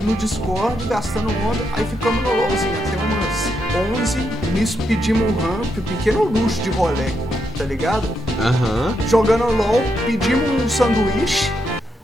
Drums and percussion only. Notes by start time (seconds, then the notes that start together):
0.07 closed hi-hat, shekere
0.20 kick, closed hi-hat, shekere
0.31 kick, closed hi-hat, shekere
0.43 kick, closed hi-hat
0.55 snare, closed hi-hat, shekere
0.70 shekere
0.79 closed hi-hat, shekere
0.92 closed hi-hat
1.04 kick, closed hi-hat, shekere
1.17 shekere
1.28 kick, crash, shekere
1.41 closed hi-hat
1.53 snare, closed hi-hat, shekere
1.64 kick, snare, closed hi-hat, shekere
1.76 closed hi-hat, shekere
1.89 closed hi-hat
2.01 open hi-hat, shekere
2.13 kick, closed hi-hat, shekere
2.25 kick, closed hi-hat, shekere
2.38 closed hi-hat
2.49 snare, closed hi-hat, shekere
2.61 snare, closed hi-hat, shekere
2.73 snare, closed hi-hat, shekere
2.86 snare, closed hi-hat
2.98 closed hi-hat, shekere
3.10 snare, shekere
3.21 kick, snare, closed hi-hat, shekere
3.34 closed hi-hat
3.46 snare, closed hi-hat, shekere
3.58 kick, shekere
3.70 closed hi-hat, shekere
3.94 open hi-hat, shekere
4.06 kick, shekere
4.18 kick, closed hi-hat, shekere
4.30 snare, closed hi-hat
4.43 snare, closed hi-hat, shekere
4.54 snare, closed hi-hat, shekere
4.66 closed hi-hat, shekere
4.79 snare
4.90 closed hi-hat, shekere
5.03 closed hi-hat, shekere
5.15 kick, closed hi-hat, shekere
5.27 snare, closed hi-hat
5.39 snare, closed hi-hat, shekere
5.51 kick, closed hi-hat, shekere
5.63 snare, closed hi-hat, shekere
5.75 closed hi-hat
5.87 open hi-hat, shekere
5.99 kick, closed hi-hat, shekere
6.11 kick, closed hi-hat, shekere
6.23 closed hi-hat
6.35 snare, closed hi-hat, shekere
6.47 snare, closed hi-hat, shekere
6.59 closed hi-hat, shekere
6.71 snare, closed hi-hat
6.83 closed hi-hat, shekere
6.96 snare, shekere
7.07 kick, snare, closed hi-hat, shekere
7.20 closed hi-hat
7.31 snare, closed hi-hat, shekere
7.43 kick, snare, shekere
7.55 closed hi-hat, shekere
7.79 open hi-hat, shekere
7.92 shekere
8.03 kick, closed hi-hat, shekere
8.15 closed hi-hat
8.27 kick, snare, closed hi-hat, shekere
8.40 snare, closed hi-hat, shekere
8.52 closed hi-hat, shekere
8.64 snare
8.76 kick, closed hi-hat, shekere
8.88 closed hi-hat, shekere
9.00 kick, closed hi-hat, shekere
9.12 closed hi-hat
9.24 snare, closed hi-hat, shekere
9.36 kick, snare, closed hi-hat, shekere
9.48 closed hi-hat, shekere
9.61 snare, closed hi-hat
9.72 open hi-hat, shekere
9.85 kick, closed hi-hat, shekere
9.96 kick, closed hi-hat, shekere
10.09 closed hi-hat
10.21 snare, closed hi-hat, shekere
10.33 snare, closed hi-hat, shekere
10.45 snare, closed hi-hat, shekere
10.57 snare, closed hi-hat
10.69 closed hi-hat, shekere
10.82 shekere
10.93 kick, closed hi-hat, shekere
11.06 snare, closed hi-hat
11.18 snare, closed hi-hat, shekere
11.30 kick, snare, shekere
11.42 snare, closed hi-hat, shekere
11.55 snare
11.66 open hi-hat, shekere